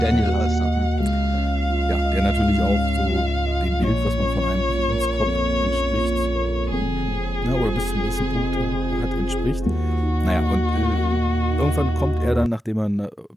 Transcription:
0.00 0.99 D#2 medium
0.00 1.01 D#2 medium
0.00 0.14 A#2 soft
0.00 0.95 A#3 medium
0.00 1.01 A#3 soft
0.00 0.27 F#4 soft
0.00 0.94 F#4 medium
0.00 0.64 D#5 soft
0.00 3.79 D#5 medium
0.00 1.00 F#5 medium
0.27 0.84 F#4 soft
0.64 0.99 D#5 soft
0.97 3.84 C#2 medium
0.97 2.38 C#2 medium
0.97 3.84 G#3 medium
0.97 6.71 F4 medium
0.97 3.85 F5 medium
1.34 1.91 C#4 medium
1.69 2.27 F4 soft
2.05 2.62 D#5 medium
2.40 2.97 G#2 medium
2.76 3.33 C#4 medium
3.11 3.68 F4 medium
3.47 3.83 D#5 medium
3.81 5.21 A#1 medium
3.81 6.72 A#1 medium
3.81 6.72 A#3 medium
3.81 6.72 C#5 medium
3.81 6.71 C#5 medium
4.18 4.76 C#4 medium
4.54 5.12 F4 medium
4.89 5.47 A#4 medium
5.25 5.84 F2 medium
5.62 6.20 C#4 soft
5.98 6.56 F4 soft
6.35 6.72 A#4 soft
6.71 9.67 F1 medium
6.71 8.16 F2 medium
6.71 9.67 G#3 medium
6.71 9.63 F4 medium
6.71 9.43 G#4 medium
6.71 9.67 C5 medium
7.08 7.68 C4 soft
7.44 8.04 F4 soft
7.81 8.41 G#4 soft
8.20 8.79 C3 soft
8.56 9.15 C4 soft
8.92 9.52 F4 soft
9.28 9.66 G#4 soft
9.65 12.46 D#2 medium
9.65 11.08 D#2 soft
9.65 12.46 A#3 medium
9.65 12.46 F#4 soft
9.65 12.46 F#4 medium
9.65 12.46 D#5 medium
10.02 10.61 D#4 soft
10.39 10.97 F#4 soft
10.76 11.34 A#4 soft
11.12 11.70 A#2 soft
11.49 12.07 D#4 soft
11.85 12.43 F#4 soft
12.23 12.46 A#4 soft

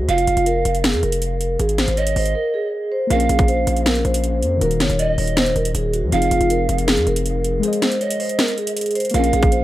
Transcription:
0.09 0.27 F1 loud
0.09 0.23 F4 medium
0.09 0.80 F5 loud
0.09 closed hi-hat medium
0.18 closed hi-hat medium
0.27 0.36 F1 loud
0.27 0.42 F4 medium
0.27 closed hi-hat medium
0.37 0.64 F1 loud
0.37 closed hi-hat medium
0.46 0.82 A#4 medium
0.46 closed hi-hat medium
0.65 0.95 F1 loud
0.65 closed hi-hat medium
0.75 closed hi-hat medium
0.84 0.99 G#4 medium
0.84 snare loud
0.84 closed hi-hat medium
0.93 1.02 F2 loud
0.93 closed hi-hat medium
1.03 1.57 F1 loud
1.03 1.56 A#4 medium
1.03 closed hi-hat medium
1.12 closed hi-hat loud
1.22 closed hi-hat medium
1.41 closed hi-hat medium
1.59 1.87 G#1 loud
1.59 1.74 G#4 loud
1.59 closed hi-hat medium
1.69 closed hi-hat medium
1.78 1.93 C5 medium
1.78 snare medium
1.78 closed hi-hat medium
1.88 2.15 G#1 loud
1.88 closed hi-hat medium
1.97 2.12 C#5 medium
1.97 2.69 D#5 medium
1.97 closed hi-hat medium
2.07 closed hi-hat medium
2.16 2.35 G#1 loud
2.16 2.31 C5 medium
2.16 open hi-hat medium
2.26 closed hi-hat medium
2.35 2.50 A#4 medium
2.54 2.89 G#4 medium
2.92 3.06 C5 medium
3.07 3.29 A#1 loud
3.07 4.57 A#3 medium
3.07 4.58 F4 medium
3.07 3.25 A#4 loud
3.07 3.82 F5 loud
3.07 closed hi-hat medium
3.12 4.61 C#4 medium
3.12 4.59 G#4 medium
3.20 closed hi-hat medium
3.29 3.66 A#1 loud
3.29 3.44 G#4 medium
3.29 closed hi-hat medium
3.39 kick medium
3.39 closed hi-hat medium
3.48 3.84 C5 medium
3.48 closed hi-hat medium
3.67 4.03 A#1 loud
3.67 closed hi-hat medium
3.77 closed hi-hat medium
3.86 4.00 A#4 medium
3.86 snare loud
3.86 closed hi-hat medium
3.95 closed hi-hat medium
4.05 4.44 A#1 loud
4.05 4.58 C5 medium
4.05 closed hi-hat soft
4.14 closed hi-hat medium
4.24 closed hi-hat medium
4.43 4.60 F2 loud
4.43 closed hi-hat medium
4.57 6.07 D#3 medium
4.57 6.09 D#4 medium
4.61 4.82 D#1 loud
4.61 6.10 F#4 medium
4.61 4.76 A#4 loud
4.61 6.11 A#4 medium
4.61 closed hi-hat medium
4.71 closed hi-hat medium
4.80 4.89 F1 loud
4.80 4.95 C#5 medium
4.80 snare medium
4.80 closed hi-hat medium
4.90 5.17 D#1 loud
4.90 closed hi-hat medium
4.99 5.14 D#5 medium
4.99 5.71 D#5 medium
4.99 closed hi-hat medium
5.18 5.54 D#1 loud
5.18 5.33 C#5 medium
5.18 open hi-hat medium
5.27 closed hi-hat medium
5.37 5.51 C5 medium
5.37 snare loud
5.37 closed hi-hat medium
5.46 closed hi-hat medium
5.56 5.74 D#1 loud
5.56 5.70 A#4 medium
5.56 closed hi-hat soft
5.65 closed hi-hat medium
5.75 6.04 D#1 loud
5.75 5.89 G#4 medium
5.75 closed hi-hat medium
5.94 6.08 F#4 medium
5.94 closed hi-hat medium
6.03 6.12 D#2 loud
6.09 6.30 F1 loud
6.09 7.59 F3 medium
6.09 7.60 C4 medium
6.09 6.27 F4 medium
6.09 6.84 F5 loud
6.09 closed hi-hat medium
6.14 7.61 D#4 medium
6.14 7.61 G#4 medium
6.22 closed hi-hat medium
6.31 6.40 F1 loud
6.31 6.46 F4 medium
6.31 closed hi-hat medium
6.41 6.68 F1 loud
6.41 closed hi-hat medium
6.50 6.86 A#4 medium
6.50 closed hi-hat medium
6.69 6.99 F1 loud
6.69 closed hi-hat medium
6.78 closed hi-hat medium
6.88 7.02 G#4 medium
6.88 snare loud
6.88 closed hi-hat medium
6.97 7.06 F2 loud
6.97 closed hi-hat medium
7.07 7.61 F1 loud
7.07 7.60 A#4 medium
7.07 closed hi-hat medium
7.16 closed hi-hat medium
7.26 closed hi-hat medium
7.44 closed hi-hat medium
7.60 9.09 G#3 medium
7.60 9.11 G#4 medium
7.60 7.78 G#4 loud
7.60 closed hi-hat medium
7.65 9.12 C5 medium
7.65 9.13 D#5 medium
7.73 closed hi-hat medium
7.82 7.97 C5 medium
7.82 snare medium
7.82 closed hi-hat medium
7.92 closed hi-hat medium
8.01 8.16 C#5 medium
8.01 8.73 D#5 medium
8.01 closed hi-hat medium
8.10 closed hi-hat medium
8.20 8.34 C5 medium
8.20 open hi-hat medium
8.29 closed hi-hat medium
8.39 8.53 A#4 medium
8.39 snare loud
8.39 closed hi-hat medium
8.48 closed hi-hat medium
8.58 8.93 G#4 medium
8.58 closed hi-hat soft
8.67 closed hi-hat medium
8.77 closed hi-hat medium
8.81 closed hi-hat medium
8.86 closed hi-hat medium
8.91 closed hi-hat soft
8.95 9.10 C5 medium
8.95 closed hi-hat medium
9.00 closed hi-hat medium
9.05 closed hi-hat medium
9.10 9.63 A#3 medium
9.10 closed hi-hat medium
9.14 9.32 A#1 loud
9.14 9.63 F4 medium
9.14 9.63 G#4 medium
9.14 9.29 A#4 loud
9.14 9.63 F5 loud
9.14 closed hi-hat medium
9.19 9.63 C#4 medium
9.24 closed hi-hat medium
9.33 9.63 A#1 loud
9.33 9.48 G#4 medium
9.33 closed hi-hat medium
9.43 kick loud
9.43 closed hi-hat medium
9.52 9.63 C5 medium
9.52 closed hi-hat medium

